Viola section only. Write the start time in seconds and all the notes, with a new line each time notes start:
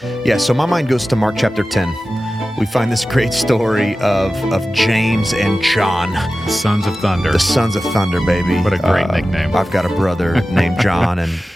0.34 B3 D4
0.70 B3 D4
1.38 C4
1.73 C4
2.41 C4
2.76 C4
3.41 B3 D4
3.77 B3 D4
4.43 A3 E4
4.78 A3 E4
5.45 A3 E4
5.80 A3 E4
6.47 A3 E4
6.83 A3 E4
7.49 A3 D4
7.84 A3 D4
8.50 A3 D4
8.84 A3 D4
9.53 A3 D4
9.89 A3 D4
10.57 G3 D4
10.95 A3 C#4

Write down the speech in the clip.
Yeah, so my mind goes to Mark chapter 10. We find this great story of of James and John, the Sons of Thunder. the sons of thunder, baby. Uh, What a great nickname. I've got a brother named John and